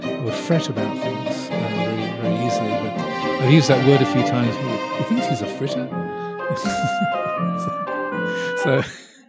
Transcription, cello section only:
X:1
M:6/8
L:1/8
Q:3/8=82
K:Cm
V:1 name="Cello section" clef=bass
C, C, C, C, C, C, | F,, F,, F,, F,, F,, F,, | E,, E,, E,, G,, G,, G,, | C, C, C, C, C, C, |
[K:Fm] F,,3 C,,3 | F,,3 F,,3 |]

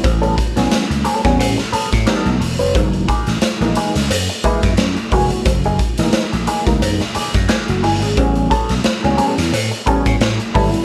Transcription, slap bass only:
X:1
M:4/4
L:1/16
Q:"Swing 16ths" 1/4=88
K:F#mix
V:1 name="Slap bass" clef=bass
=A,,,2 z B,,, z C,, z E,, =A,, z2 A,, z B,,, E,,, ^E,,, | F,,,2 z =A,,, z ^A,,, z C,, F,, z2 F,, F,, z ^E,,, z | F,,,2 z =A,,, z ^A,,, z C,, F,, z2 F,, z F,,, =G,,, ^G,,, | =A,,,2 z B,,, z C,, z E,, =A,, z2 A,, A,, z G,,, z |]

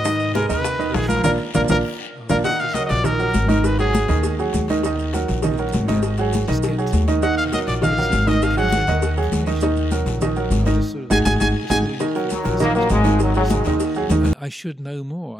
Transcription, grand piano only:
X:1
M:4/4
L:1/8
Q:1/4=201
K:Bbphr
V:1 name="Grand piano"
[E,Ee]2 [A,Ac] [E,Ee]2 [E,Ee]2 [F,FB] | [B,=DF] z [B,DF] [B,DF] z3 [B,DF] | [K:Ebm] [E,Ee]2 [G,GB]2 [E,Ee] [G,GB]2 [E,Ee]- | [E,Ee] [G,GA]2 [E,Ee]2 [G,GA]2 [E,Ee] |
[E,Ee]2 [G,GB]2 [E,Ee] [G,GB]2 [E,Ee]- | [E,Ee] [G,GA]2 [E,Ee]2 [G,GA]2 [E,Ee] | [E,Ee]2 [G,GB]2 [E,Ee] [G,GB]2 [E,Ee]- | [E,Ee] [G,GA]2 [E,Ee]2 [G,GA]2 [E,Ee] |
[E,Ee]2 [G,GB]2 [E,Ee] [G,GB]2 [E,Ee] | z2 [EGA] [EGA] [EGA] z [EGA] z | [E,Ee] [G,GB]2 [G,GB] [E,Ee] [G,GB]2 [E,Ee]- | [E,Ee] [G,GA]2 [E,Ee]2 [G,GA] [E,Ee]2 |]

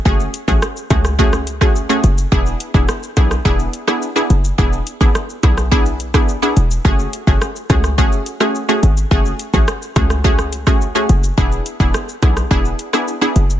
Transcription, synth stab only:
X:1
M:4/4
L:1/16
Q:1/4=106
K:F#m
V:1 name="Synth stab"
[A,CFG] z2 [A,CFG] z2 [A,CFG] z [A,CFG] z2 [A,CFG] z [A,CFG] z2 | [B,DEG]3 [B,DEG] z2 [B,DEG] z [B,DEG]3 [B,DEG] z [B,DEG] z2 | [B,DEG] z2 [B,DEG] z2 [B,DEG] z [B,DEG] z2 [B,DEG] z [B,DEG] z2 | [A,CFG]3 [A,CFG] z2 [A,CFG] z [A,CFG]3 [A,CFG] z [A,CFG] z2 |
[A,CFG] z2 [A,CFG] z2 [A,CFG] z [A,CFG] z2 [A,CFG] z [A,CFG] z2 | [B,DEG]3 [B,DEG] z2 [B,DEG] z [B,DEG]3 [B,DEG] z [B,DEG] z2 |]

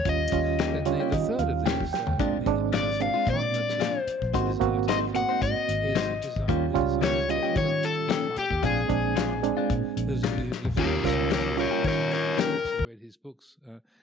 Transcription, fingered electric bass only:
X:1
M:4/4
L:1/16
Q:"Swing 16ths" 1/4=112
K:Ebmix
V:1 name="Fingered electric bass" clef=bass
E,,2 E,,6 E, z E,,4- E,, E,, | B,,,2 A,,,6 B,,6 z B,,, | A,,,2 A,,,6 A,, z A,,,4- A,,, A,,, | E,,2 D,,6 E,6 z E,, |
B,,,2 B,,,6 B,, z B,,,4- B,,, B,,, | E,,2 D,,6 E,6 z E,, |]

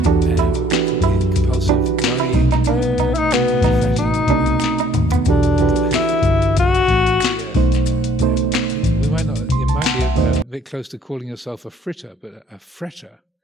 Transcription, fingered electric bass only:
X:1
M:4/4
L:1/16
Q:"Swing 16ths" 1/4=92
K:Em
V:1 name="Fingered electric bass" clef=bass
E,,3 z3 F,,4- F,, z3 B,,,2- | B,,,3 z3 A,,,4 C,,2 z2 ^D,,2 | E,,,3 z3 G,,,4 A,,,2 z2 B,,,2- | B,,,3 z3 A,,,4 C,,2 z2 ^D,,2 |]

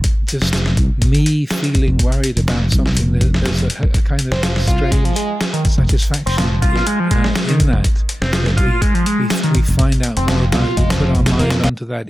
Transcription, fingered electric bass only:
X:1
M:4/4
L:1/16
Q:"Swing 16ths" 1/4=123
K:Fm
V:1 name="Fingered electric bass" clef=bass
z3 F,,,3 C,, z8 F,,, | z3 F,,,3 C,,2 F,,,6 z2 | z3 F,,,3 C,, z8 F,,, | z3 F,,,3 C,, z8 F,,, |
z3 F,,,3 C,, z8 F,,, | z3 F,,,3 C,, z F,,,4- F,,, F,,2 C,, |]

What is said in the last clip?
just me feeling worried about something, there, there's a, a, kind of strange satisfaction uh, in that, that we, we, we find out more about it, we put our mind onto that